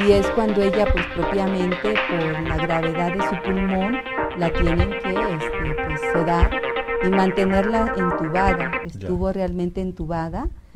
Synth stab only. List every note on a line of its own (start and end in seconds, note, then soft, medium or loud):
0.24 0.34 D4 medium
0.24 0.34 D#4 medium
0.24 0.34 G4 medium
0.24 0.34 A#4 medium
1.22 1.33 D4 medium
1.22 1.33 D#4 medium
1.22 1.33 G4 medium
1.22 1.33 A#4 medium
3.19 3.30 D4 medium
3.19 3.30 D#4 medium
3.19 3.30 G4 medium
3.19 3.30 A#4 medium
4.17 4.28 D4 medium
4.17 4.28 D#4 medium
4.17 4.28 G4 medium
4.17 4.28 A#4 medium
5.16 5.26 D4 medium
5.16 5.26 D#4 medium
5.16 5.26 G4 medium
5.16 5.26 A#4 medium
6.14 6.25 D4 medium
6.14 6.25 D#4 medium
6.14 6.25 G4 medium
6.14 6.25 A#4 medium
7.13 7.23 D4 medium
7.13 7.23 D#4 medium
7.13 7.23 G4 medium
7.13 7.23 A#4 medium
8.11 8.21 D4 medium
8.11 8.21 D#4 medium
8.11 8.21 G4 medium
8.11 8.21 A#4 medium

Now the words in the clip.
Y es cuando ella, pues propiamente por la gravedad de su pulmón, la tienen que, este, pues sedar y mantenerla entubada. Estuvo realmente entubada